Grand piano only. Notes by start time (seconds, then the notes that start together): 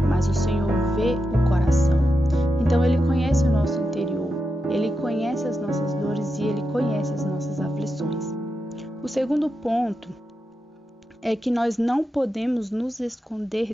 0.02 F#3 A3 E4
0.36 F#3 A3 E4
0.68 F#3 A3 E4
1.01 F#3 A3 E4
1.33 F#3 A3 E4
1.66 E3 B3 C#4
1.99 E3 B3 C#4
2.32 E3 B3 C#4
2.66 E3 B3 C#4
2.97 E3 B3 C#4
3.31 E3 B3 C#4
3.64 E3 G#3 D4
3.97 E3 G#3 D4
4.31 E3 G#3 D4
4.64 E3 G#3 D4
4.98 E3 G#3 D4
5.32 E3 G#3 D4
5.68 D3 F#3 C#4
6.04 D3 F#3 C#4
6.41 D3 F#3 C#4
6.78 D3 F#3 C#4
7.17 D3 F#3 C#4
7.57 D3 F#3 C#4
7.99 E3 F#3 A3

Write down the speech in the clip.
mas o Senhor vê o coração. Então ele conhece o nosso interior, ele conhece as nossas dores e ele conhece as nossas aflições. O segundo ponto é que nós não podemos nos esconder